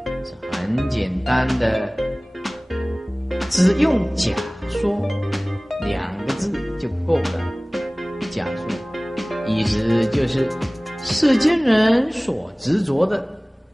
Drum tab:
SH |----------------|----------------|----------------|----------------|
CP |----x-------x---|----x-------x---|----x-------x---|----x-------x---|
SD |----o-------o---|----o-------o---|----o-------o---|----o-------o---|
BD |----------------|----------------|----------------|----------------|

SH |----------------|xxxxxxxxxxxxxxxx|
CP |----------------|----------------|
SD |o---o---o---o---|o---o---o---o---|
BD |----------------|o---o---o---o---|